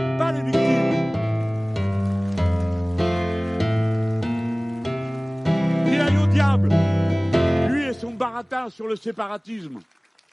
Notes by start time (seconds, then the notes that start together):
Already playing: C3
0.53 E3 G3 C4 E4
0.91 C4 E4
1.14 A2
1.76 G2
2.37 F2
2.98 F3 A3 C4 F4
3.60 A2
4.22 A#2
4.85 C3
5.46 E3 G3 C4 E4
5.86 C4 E4
6.08 G2
6.70 E3 G3 C4 E4
7.10 C4 E4
7.33 F2 C3 F3 A3 C4 F4